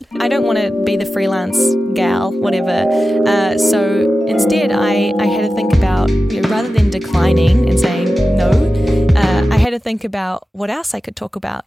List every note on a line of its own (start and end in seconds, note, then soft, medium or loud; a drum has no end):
0.11 1.49 A#3 medium
0.11 1.51 D4 medium
0.15 1.52 F4 medium
0.15 1.53 G4 medium
0.15 1.54 D5 medium
1.50 2.89 A#3 medium
1.50 2.90 C#4 medium
1.54 2.91 F4 medium
1.54 2.92 G4 medium
1.54 2.25 C5 medium
2.47 2.59 C#5 soft
2.47 2.58 F5 medium
2.59 2.81 D#5 soft
2.59 2.81 G5 medium
2.82 2.95 C5 soft
2.82 3.15 D#5 medium
2.92 3.61 A#3 medium
2.92 3.62 D#4 medium
2.92 3.64 G4 medium
2.92 3.64 G#4 medium
2.92 3.65 C5 medium
3.62 4.33 A#3 medium
3.62 4.30 D#4 medium
3.62 4.34 E4 medium
3.62 4.34 G#4 medium
3.62 4.35 C5 medium
3.98 4.19 C#5 medium
4.21 4.32 E5 medium
4.29 5.68 G#3 medium
4.29 5.69 D#4 medium
4.29 4.54 F5 medium
4.34 5.71 G3 medium
4.34 5.70 F4 medium
4.34 4.44 B4 medium
4.44 5.76 C5 medium
4.56 4.67 F5 medium
4.68 5.01 G#5 medium
5.03 5.24 G#5 medium
5.26 5.37 A#5 medium
5.38 5.71 G#5 medium
5.69 7.07 A#3 medium
5.69 7.09 D4 medium
5.73 6.25 G1 loud
5.73 7.10 F4 medium
5.73 7.11 G4 medium
5.73 7.12 A#4 medium
5.73 kick loud
5.73 closed hi-hat medium
5.97 closed hi-hat soft
6.08 closed hi-hat medium
6.30 closed hi-hat soft
6.43 snare loud
6.43 closed hi-hat medium
6.65 closed hi-hat soft
6.78 kick medium
6.78 closed hi-hat medium
7.01 closed hi-hat soft
7.08 8.47 A#3 medium
7.08 8.48 C#4 medium
7.08 8.49 F4 medium
7.13 7.44 D#2 loud
7.13 8.50 G4 medium
7.13 7.23 B4 medium
7.13 closed hi-hat medium
7.23 7.81 C5 medium
7.36 closed hi-hat soft
7.47 7.79 C2 medium
7.47 kick medium
7.47 closed hi-hat medium
7.71 closed hi-hat soft
7.82 8.04 C5 medium
7.82 snare medium
7.82 closed hi-hat medium
8.05 8.17 A#4 medium
8.05 8.17 C#5 medium
8.05 closed hi-hat soft
8.16 8.49 G1 medium
8.16 8.39 C5 medium
8.16 8.39 D#5 medium
8.16 closed hi-hat medium
8.40 8.74 C#5 soft
8.40 8.73 F5 medium
8.40 closed hi-hat soft
8.51 8.84 G#1 loud
8.51 9.19 A#3 medium
8.51 9.20 D#4 medium
8.51 9.22 G4 medium
8.51 9.22 G#4 medium
8.51 9.23 C5 medium
8.51 kick loud
8.51 closed hi-hat medium
8.87 9.08 G#1 medium
8.87 closed hi-hat medium
9.09 kick medium
9.09 closed hi-hat soft
9.21 9.54 C2 medium
9.21 9.65 A#3 medium
9.21 9.65 D#4 medium
9.21 9.65 E4 medium
9.21 9.65 G#4 medium
9.21 9.65 C5 medium
9.21 snare loud
9.21 closed hi-hat medium
9.44 closed hi-hat soft
9.57 9.65 A#1 medium
9.57 kick medium
9.57 closed hi-hat medium